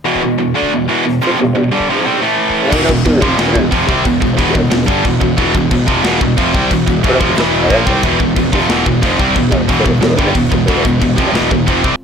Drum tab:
CC |--------|--------|x-x-x-x-|x-x-x-x-|
SD |--------|--------|----o---|----o---|
BD |--------|--------|oooo-ooo|oooo-ooo|

CC |x-x-x-x-|x-x-x-x-|x-x-x-x-|x-x-x-x-|
SD |----o---|----o---|----o---|----o---|
BD |oooo-ooo|oooo--oo|oooo-ooo|oooo-ooo|

CC |x-x-x-x-|
SD |----o---|
BD |oooo-ooo|